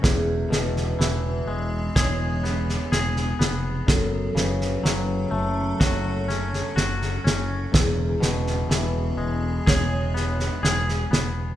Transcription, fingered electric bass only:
\new Staff \with { instrumentName = "Fingered electric bass" } { \clef bass \time 4/4 \key e \mixolydian \tempo 4 = 62 e,,8 e,,8 e,,8 e,,8 e,,4 e,,8 eis,,8 | fis,,8 fis,,8 fis,,8 fis,,8 fis,,4 fis,,8 fis,,8 | e,,8 e,,8 e,,8 e,,8 e,,4 e,,8 e,,8 | }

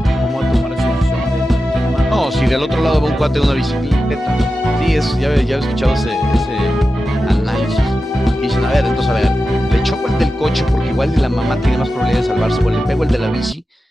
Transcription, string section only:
\new Staff \with { instrumentName = "String section" } { \time 4/4 \key c \lydian \tempo 4 = 124 <e' e''>1~ | <e' e''>2.~ <e' e''>8 r8 | <fis' fis''>2.~ <fis' fis''>8 r8 | <gis' gis''>2~ \tuplet 3/2 { <gis' gis''>4 r16 <fis fis'>16 <gis gis'>16 <a a'>16 <b b'>16 <cis' cis''>16 <dis' dis''>16 <e' e''>16 } |
<g' g''>1~ | <g' g''>2.~ \tuplet 3/2 { <g' g''>16 r16 <b b'>16 <c' c''>16 <d' d''>16 <e' e''>16 } | <fis' fis''>2.~ <fis' fis''>8 r8 | }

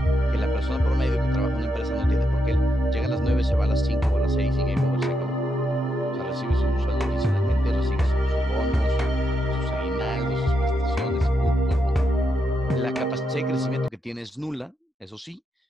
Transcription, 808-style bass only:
\new Staff \with { instrumentName = "808-style bass" } { \clef bass \time 4/4 \key c \minor \tempo 4 = 121 c,4. c,2~ c,8 | c,4 c,4 c16 c,16 c,8 c,4 | c,4. c2~ c8~ | c4 c,4. g,8 c,4 |
c,4. c,2~ c,8~ | c,4 c,4 c16 c,16 c,8 c,8 c,8 | c,4. c2~ c8 | }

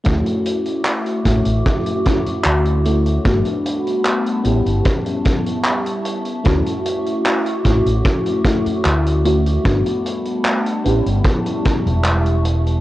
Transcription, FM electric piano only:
\new Staff \with { instrumentName = "FM electric piano" } { \time 4/4 \key d \major \tempo 4 = 75 <a cis' e' fis'>4. <a cis' e' fis'>4 <a cis' e' fis'>4 <a cis' e' fis'>8 | <a b d' fis'>4. <b cis' e' g'>2~ <b cis' e' g'>8 | <a cis' e' fis'>4. <a cis' e' fis'>4 <a cis' e' fis'>4 <a cis' e' fis'>8 | <a b d' fis'>4. <b cis' e' g'>2~ <b cis' e' g'>8 | }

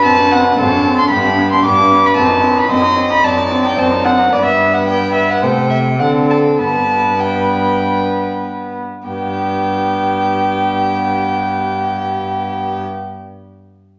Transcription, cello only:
\new Staff \with { instrumentName = "Cello" } { \clef bass \time 4/4 \key g \major \tempo 4 = 99 fis,4 fis,4 g,4 g,4 | fis,4 fis,4 fis,4 fis,4 | g,2 c4 d4 | g,2.~ g,8 r8 |
g,1~ | g,1 | }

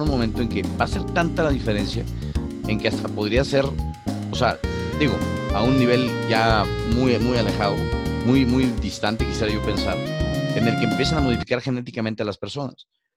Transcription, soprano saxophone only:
\new Staff \with { instrumentName = "Soprano saxophone" } { \time 4/4 \key ees \mixolydian \tempo 4 = 105 r1 | r1 | bes'8 c''4 d''4 bes'4 aes'8~ | aes'8 bes'2. r8 |
aes'8 c''8 des''8 ees''4 f''4 f''8 | }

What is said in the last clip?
un momento en que va a ser tanta la diferencia en que hasta podría ser, o sea, digo, a un nivel ya muy, muy alejado, muy, muy distante, quisiera yo pensar, en el que empiecen a modificar genéticamente a las personas.